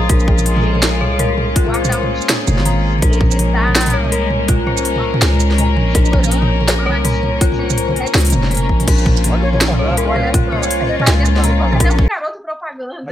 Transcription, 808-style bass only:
0.10 A#1
1.01 C2
2.48 F1
2.58 G#1
3.02 A#1
3.94 C2
5.22 C#2
5.76 A#1
5.95 A#1
6.86 C2
8.15 C#2
8.33 F1
8.69 A#1
8.88 A#1
9.79 C2
11.07 C#2
11.62 A#1
11.80 A#1

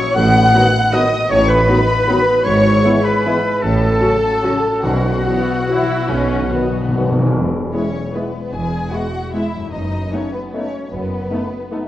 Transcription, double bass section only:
0.15 A1
1.30 A1
2.45 G#1
3.63 A1
4.83 B1
6.09 B1
7.34 E1
8.53 E1
9.73 F#1
10.92 F#1

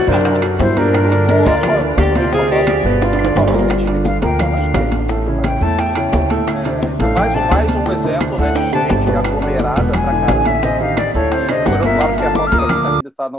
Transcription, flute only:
0.08 A#4
0.60 C5
0.78 A#4
1.47 D5
1.99 D5
2.16 D5
2.33 F5
2.50 D5
3.02 D5
4.05 F5
4.23 G5
4.40 F5
5.45 G5
5.63 A5
5.80 G5
7.01 F5
7.19 G5
7.35 A5
8.39 F#5
8.57 G5
8.74 A5
9.95 G#5
10.47 E5
10.64 D#5
10.81 F5
10.98 D5
11.15 C#5
11.33 C5
11.49 D#5
11.67 F#5
11.84 E5
12.01 F5
12.18 A5
12.36 D6
12.47 F6
12.59 D#6
12.71 D6

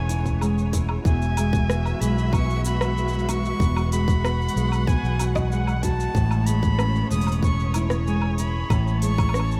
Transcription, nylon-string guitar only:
Already playing: A2 G#3 C#4
0.09 E4
0.42 G#3
0.73 E4
1.06 E2
1.38 G#3
1.70 B3
2.01 G#3
2.33 B3
2.65 F#4
2.97 G#3
3.29 F#4
3.61 E2
3.93 G#3
4.25 B3
4.56 G#3
4.88 B3
5.21 F#4
5.53 G#3
5.84 F#4
6.16 A2
6.49 G#3
6.80 C#4
7.12 G#3
7.44 C#4
7.76 E4
8.08 G#3
8.39 E4
8.72 A2
9.03 G#3
9.34 C#4

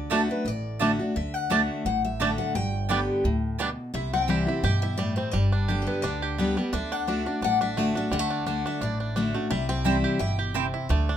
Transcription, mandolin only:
0.10 A3 F#4 D5 A5
0.79 A3 F#4 D5 A5
1.50 A3 F#4 D5 A5
2.20 A3 F#4 D5 A5
2.89 B3 G4 D5 G5
3.59 B3 G4 D5 G5
9.85 C4 E4 C5 G5
10.54 C4 E4 C5 G5

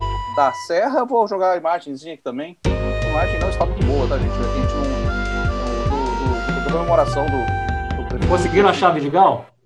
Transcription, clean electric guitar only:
2.66 G#3 C4 F#4 A#4
3.76 G3
3.83 B3
3.87 F4
3.93 A4
8.17 G3
8.23 B3
8.28 F4
8.33 A4

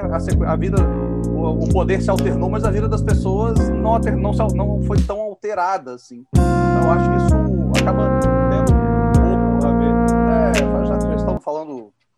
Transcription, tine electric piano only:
Already playing: F3 C4 D#4 G#4 D#5 F5
0.75 A#2 A#3 C#4
0.79 G#4 C5
2.15 A#2 A#3 C#4 G#4
2.20 C#5
3.54 C3 A#3 D#4 F#4
3.60 C5
6.33 C3 F#3 A#3 C#4
6.38 C5
6.42 D#4
7.73 C3 A#3 D#4 F#4
7.78 A#4
9.12 A#2 A#3 C#4 G#4
9.17 C5
10.52 A#2 A#3 C#4 G#4
10.57 C5

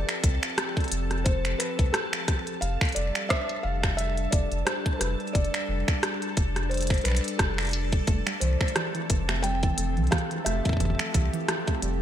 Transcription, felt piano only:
Already playing: D5
1.24 C5
1.59 B4
1.93 A4
2.61 F5
2.95 D5
3.29 E5
3.63 F5
3.97 E5
4.31 D5
4.65 C5
4.93 C5
4.99 B4
5.33 D5
6.69 C5
7.04 B4
7.38 A4
8.40 C5
9.42 G5
10.11 F5
10.45 E5

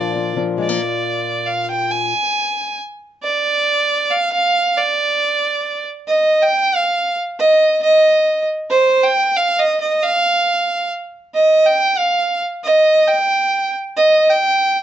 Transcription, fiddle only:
Already playing: D5
0.59 D5
1.46 F5
1.70 G5
1.91 G#5
3.23 D5
4.10 F5
4.32 F5
4.77 D5
6.08 D#5
6.42 G5
6.75 F5
7.39 D#5
7.83 D#5
8.70 C5
9.03 G5
9.36 F5
9.59 D#5
9.80 D#5
10.03 F5
11.34 D#5
11.66 G5
11.98 F5
12.64 D#5
13.07 G5
13.97 D#5
14.29 G5

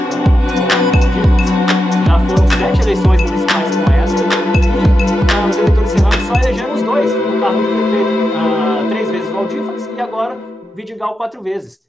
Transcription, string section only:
Already playing: F#3 C4 D4 F#4
3.04 G3 F4 A4 B4
6.65 A3 E4 G4 B4 C5

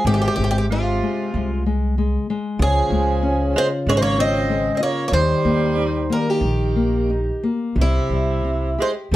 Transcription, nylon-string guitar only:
0.07 G#3
0.39 G#3
0.71 G#3
1.03 G#3
1.35 G#3
1.66 G#3
1.98 G#3
2.30 G#3
2.62 C#3
2.92 G#3
3.23 C#4
3.56 F4
3.88 C#4
4.18 F4
4.49 G#3
4.80 F4
5.13 D#3
5.45 A#3
5.77 D#4
6.10 A#3
6.41 D#3
6.76 A#3
7.10 D#4
7.43 A#3
7.78 C3
8.13 G3
8.45 C3
8.78 G4
9.12 C3

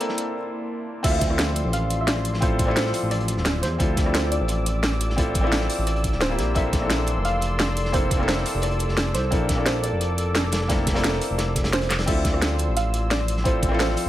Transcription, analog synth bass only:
1.04 D2
1.65 A1
3.03 A1
3.37 D1
3.63 E2
3.80 D2
4.40 A1
5.78 A1
6.13 D1
6.38 A#1
6.56 A#1
7.16 F1
8.54 F1
8.89 F1
9.15 C2
9.32 A#1
9.92 F1
11.30 F1
11.65 F1
11.73 F1
11.90 F1
12.07 D2
12.68 A1
14.06 A1

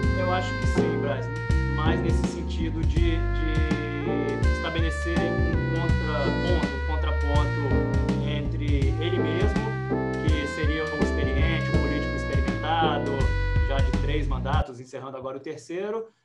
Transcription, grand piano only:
Already playing: F#3 A#3 C4 G#4
0.75 F#3 A#3 C4 G#4
1.85 F#3 A#3 C4 F4
4.05 F3 A#3 D4 G4
5.15 A#2 F3 D4 G4
6.24 F3 B3 D4 A4
7.71 G#3 C4 D4 A#4
9.17 G3 C4 E4 A4
9.90 G3 C4 E4 A4
10.99 G3 C4 E4 A4
11.72 F3 B3 D#4 A4
12.82 F3 B3 D#4 A4

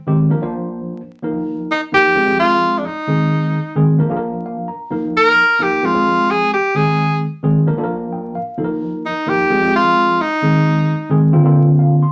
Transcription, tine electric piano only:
0.07 D#3 G#3 C4 G4
0.30 F3 A#3 D4 A#4
0.42 F3 A#3 D4 C5
1.23 F3 A#3 D#4 A#4
1.92 F3 A#3 D#4 A#4
2.15 F3 G#3 C4 G#4
2.26 F3 G#3 C4 G#4
3.07 D#3 G#3 C4 G#4
3.75 D#3 G#3 C4 G#4
3.99 F3 A#3 D4 A#4
4.10 F3 A#3 D4 G#4
4.17 A#4
4.46 F5
4.68 A#5
4.90 F3 A#3 D#4 A#4
5.59 F3 A#3 D#4 A#4
5.83 F3 G#3 C4 G#4
5.94 F3 G#3 C4 G#4
6.74 D#3 G#3 C4 G#4
7.43 D#3 G#3 C4 G#4
7.67 F3 A#3 D4 A#4
7.78 F3 A#3 D4 A4
7.84 A#4
8.12 G5
8.35 F5
8.58 F3 A#3 D#4 A4
8.64 A#4
9.26 F3 A#3 D#4 A#4
9.50 F3 G#3 C4 G#4
9.62 F3 G#3 C4 G4
9.68 G#4
10.42 D#3 G#3 C4 G#4
11.10 D#3 G#3 C4 G#4
11.33 D3 A#3 C4 F4
11.44 D3 A#3 C4 F4
11.79 F5
12.02 C6

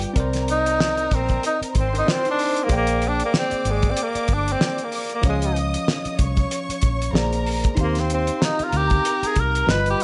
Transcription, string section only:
Already playing: G4 G5
0.16 A#4 A#5
1.75 C5 C6
2.69 D5 D6
5.23 D#5 D#6
6.18 C#5 C#6
7.14 A#4 A#5
7.78 C5 C6
8.41 A#4 A#5
9.68 B4 B5

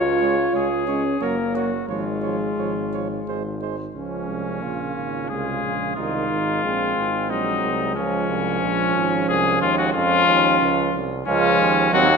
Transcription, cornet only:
Already playing: C#5
0.55 G#4
1.22 A#4
1.55 F#4
1.88 F4
3.93 C#4
5.29 G#4
5.95 F4
7.30 D#4
7.95 C#4
9.28 G#4
9.61 F4
9.78 F#4
9.93 F4
11.26 C#4
11.93 F#4

